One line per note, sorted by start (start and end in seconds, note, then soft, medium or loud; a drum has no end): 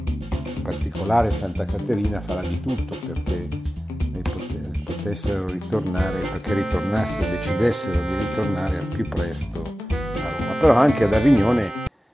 0.07 0.20 D2 medium
0.07 0.30 B2 medium
0.07 kick medium
0.07 closed hi-hat medium
0.07 claves medium
0.07 shekere medium
0.20 0.32 A1 medium
0.20 snare soft
0.20 closed hi-hat soft
0.31 0.45 D2 medium
0.31 0.44 C3 medium
0.31 kick medium
0.31 snare medium
0.31 closed hi-hat soft
0.31 shekere medium
0.45 0.56 B2 medium
0.45 snare medium
0.45 closed hi-hat soft
0.45 claves medium
0.45 shekere soft
0.56 0.93 D2 loud
0.56 0.79 C3 medium
0.56 closed hi-hat medium
0.56 shekere medium
0.70 snare medium
0.70 closed hi-hat soft
0.81 kick medium
0.81 closed hi-hat medium
0.81 claves medium
0.81 shekere soft
0.94 1.18 F2 medium
0.94 1.04 E3 medium
0.94 snare medium
0.94 closed hi-hat soft
0.94 shekere medium
1.05 1.28 E3 medium
1.05 closed hi-hat medium
1.05 shekere medium
1.19 kick medium
1.19 closed hi-hat soft
1.19 claves medium
1.30 1.44 D2 medium
1.30 1.53 F3 medium
1.30 kick medium
1.30 snare medium
1.30 closed hi-hat soft
1.30 shekere medium
1.44 snare soft
1.44 shekere soft
1.55 1.79 F2 medium
1.55 closed hi-hat medium
1.55 claves medium
1.55 shekere medium
1.69 1.78 G3 medium
1.69 kick medium
1.69 closed hi-hat soft
1.69 shekere medium
1.79 1.93 D3 medium
1.79 1.92 G3 medium
1.79 closed hi-hat soft
1.79 shekere soft
1.93 2.03 A3 medium
1.93 muted fingered electric bass stroke soft
2.04 2.28 A1 loud
2.04 2.27 E3 medium
2.04 kick medium
2.04 closed hi-hat medium
2.04 claves medium
2.04 shekere medium
2.18 closed hi-hat soft
2.29 2.51 D3 medium
2.29 kick medium
2.29 snare medium
2.29 closed hi-hat soft
2.29 shekere medium
2.42 2.66 E2 medium
2.42 snare medium
2.42 closed hi-hat soft
2.42 claves medium
2.42 shekere soft
2.53 2.76 C3 medium
2.53 closed hi-hat medium
2.53 shekere medium
2.68 snare medium
2.78 3.00 D3 medium
2.78 kick medium
2.78 closed hi-hat soft
2.78 claves medium
2.78 shekere soft
2.92 snare medium
2.92 shekere medium
3.02 3.15 C3 medium
3.02 closed hi-hat medium
3.02 shekere medium
3.16 3.26 D3 medium
3.16 muted fingered electric bass stroke soft
3.16 kick medium
3.16 closed hi-hat soft
3.16 claves medium
3.27 3.51 D2 medium
3.27 3.49 E3 medium
3.27 kick medium
3.27 snare medium
3.27 closed hi-hat soft
3.27 shekere medium
3.41 shekere soft
3.51 3.74 D3 medium
3.51 closed hi-hat medium
3.51 claves medium
3.51 shekere medium
3.65 kick medium
3.65 shekere medium
3.76 4.00 E2 medium
3.76 closed hi-hat soft
3.76 shekere soft
3.90 4.00 C3 medium
4.00 4.14 D2 medium
4.00 4.23 B2 medium
4.00 kick medium
4.00 closed hi-hat medium
4.00 claves medium
4.00 shekere medium
4.14 4.26 A1 medium
4.14 closed hi-hat soft
4.25 4.39 D2 medium
4.25 4.38 C3 medium
4.25 kick medium
4.25 snare medium
4.25 closed hi-hat soft
4.25 shekere medium
4.38 4.49 B2 medium
4.38 snare medium
4.38 closed hi-hat soft
4.38 claves medium
4.38 shekere soft
4.50 4.87 D2 loud
4.50 4.72 C3 medium
4.50 closed hi-hat medium
4.50 shekere medium
4.64 closed hi-hat soft
4.75 kick medium
4.75 open hi-hat medium
4.75 claves medium
4.75 shekere soft
4.88 5.12 F2 medium
4.88 4.98 E3 medium
4.88 snare medium
4.88 closed hi-hat soft
4.88 shekere medium
4.99 5.21 E3 medium
4.99 closed hi-hat medium
4.99 shekere medium
5.13 closed hi-hat soft
5.13 claves medium
5.24 5.37 D2 medium
5.24 muted clean electric guitar stroke medium
5.24 kick medium
5.24 snare medium
5.24 closed hi-hat medium
5.24 shekere medium
5.38 shekere soft
5.48 5.72 F2 loud
5.48 closed hi-hat medium
5.48 claves medium
5.48 shekere medium
5.61 5.71 G3 medium
5.61 closed hi-hat soft
5.61 shekere medium
5.72 5.86 D3 medium
5.72 5.85 G3 medium
5.72 open hi-hat medium
5.72 shekere soft
5.86 5.96 A3 medium
5.86 muted fingered electric bass stroke soft
5.97 6.12 A1 loud
5.97 6.21 B2 medium
5.97 6.19 E3 medium
5.97 6.21 B3 loud
5.97 6.22 B4 medium
5.97 kick medium
5.97 snare soft
5.97 closed hi-hat medium
5.97 claves medium
5.97 shekere medium
6.10 6.21 G1 medium
6.10 closed hi-hat soft
6.10 shekere soft
6.21 6.35 A1 medium
6.21 6.34 C3 medium
6.21 6.44 D3 medium
6.21 6.35 C4 medium
6.21 6.29 C5 medium
6.21 snare medium
6.21 closed hi-hat soft
6.21 shekere medium
6.36 claves medium
6.36 shekere soft
6.46 7.06 A2 loud
6.46 6.69 C3 medium
6.46 6.99 C3 medium
6.46 6.99 C4 loud
6.46 6.97 C5 medium
6.46 closed hi-hat medium
6.46 shekere medium
6.61 shekere soft
6.71 6.94 D3 medium
6.71 kick medium
6.71 open hi-hat medium
6.71 claves medium
6.71 shekere medium
6.85 closed hi-hat soft
6.85 shekere soft
6.96 7.21 A2 medium
6.96 7.08 C3 medium
6.96 7.21 A3 loud
6.96 7.21 A4 medium
6.96 closed hi-hat medium
6.96 shekere medium
7.09 7.43 A1 medium
7.09 7.19 D3 medium
7.09 claves medium
7.09 shekere soft
7.20 7.44 D3 medium
7.20 7.43 E3 medium
7.20 7.44 D4 loud
7.20 7.45 D5 medium
7.20 kick medium
7.20 snare medium
7.20 closed hi-hat medium
7.20 shekere medium
7.34 closed hi-hat soft
7.34 shekere soft
7.45 7.68 E2 medium
7.45 7.68 C3 medium
7.45 7.67 D3 medium
7.45 7.69 C4 loud
7.45 7.70 C5 medium
7.45 closed hi-hat medium
7.45 claves medium
7.45 shekere medium
7.59 shekere soft
7.70 9.14 C3 medium
7.70 9.13 C4 loud
7.70 9.14 C5 medium
7.70 snare soft
7.70 closed hi-hat soft
7.70 shekere medium
7.83 7.93 C3 medium
7.83 closed hi-hat soft
7.83 shekere soft
7.94 8.07 D2 loud
7.94 muted clean electric guitar stroke loud
7.94 kick medium
7.94 closed hi-hat medium
7.94 claves medium
7.94 shekere medium
8.07 8.18 C2 medium
8.07 closed hi-hat soft
8.07 shekere soft
8.18 8.32 D2 medium
8.18 8.31 C3 medium
8.18 snare medium
8.18 closed hi-hat medium
8.18 shekere medium
8.32 8.42 B2 medium
8.32 snare soft
8.32 claves medium
8.32 shekere soft
8.43 8.65 C3 medium
8.43 9.03 D3 loud
8.43 closed hi-hat medium
8.43 shekere medium
8.56 closed hi-hat soft
8.56 shekere soft
8.67 kick medium
8.67 open hi-hat medium
8.67 claves medium
8.67 shekere medium
8.81 8.91 E3 medium
8.81 shekere soft
8.92 9.14 E3 medium
8.92 closed hi-hat medium
8.92 shekere medium
9.05 9.40 D2 medium
9.05 closed hi-hat soft
9.05 claves medium
9.05 shekere soft
9.16 9.39 F3 medium
9.16 kick medium
9.16 snare medium
9.16 closed hi-hat medium
9.16 shekere medium
9.31 snare soft
9.31 shekere soft
9.40 9.65 A1 loud
9.40 closed hi-hat medium
9.40 claves medium
9.40 shekere medium
9.54 9.65 G3 medium
9.54 shekere soft
9.65 9.78 G3 medium
9.65 closed hi-hat soft
9.65 shekere medium
9.79 9.90 A3 medium
9.79 closed hi-hat soft
9.79 shekere soft
9.90 10.03 A1 medium
9.90 10.16 B2 medium
9.90 10.13 E3 medium
9.90 10.17 B3 medium
9.90 10.16 B4 medium
9.90 kick medium
9.90 snare soft
9.90 closed hi-hat medium
9.90 claves medium
9.90 shekere medium
10.03 10.13 G1 medium
10.03 closed hi-hat soft
10.03 shekere soft
10.14 10.27 A1 medium
10.14 10.39 C3 medium
10.14 10.37 D3 medium
10.14 10.40 C4 medium
10.14 10.39 C5 medium
10.14 snare medium
10.14 closed hi-hat medium
10.14 shekere medium
10.28 claves medium
10.28 shekere soft
10.39 10.99 A2 loud
10.39 10.61 C3 medium
10.39 10.85 C3 medium
10.39 10.86 C4 loud
10.39 10.86 C5 medium
10.39 closed hi-hat medium
10.39 shekere medium
10.53 shekere soft
10.63 10.86 D3 medium
10.63 kick medium
10.63 snare soft
10.63 open hi-hat medium
10.63 claves medium
10.63 shekere medium
10.78 snare soft
10.78 closed hi-hat soft
10.78 shekere soft
10.87 11.11 A2 medium
10.87 11.01 C3 medium
10.87 11.11 A3 medium
10.87 11.11 A4 medium
10.87 closed hi-hat medium
10.87 shekere medium
11.01 11.35 A1 medium
11.01 11.12 D3 medium
11.01 claves medium
11.01 shekere soft
11.11 11.37 D3 medium
11.11 11.35 E3 medium
11.11 11.38 D4 loud
11.11 11.37 D5 medium
11.11 kick medium
11.11 snare medium
11.11 closed hi-hat medium
11.11 shekere medium
11.26 snare soft
11.26 closed hi-hat soft
11.26 shekere soft
11.36 11.61 E2 medium
11.36 11.60 C3 medium
11.36 11.59 D3 medium
11.36 11.60 C4 loud
11.36 11.60 C5 medium
11.36 closed hi-hat medium
11.36 claves medium
11.36 shekere medium
11.51 shekere soft
11.60 11.87 C3 medium
11.60 11.87 C4 loud
11.60 11.87 C5 medium
11.60 closed hi-hat soft
11.60 shekere medium
11.75 11.85 C3 medium
11.75 closed hi-hat soft
11.75 shekere soft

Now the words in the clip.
in particolare Santa Caterina farà di tutto perché potessero ritornare, perché ritornassero, decidessero di ritornare al più presto a Roma. Però anche ad Avignone